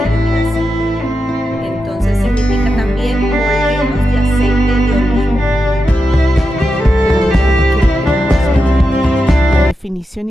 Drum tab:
SD |--------|--------|--------|--o---o-|
FT |--------|--------|--------|oooooooo|
BD |--------|--------|--------|o-o-o-o-|

SD |--o---o-|
FT |oooooooo|
BD |o-o-o-o-|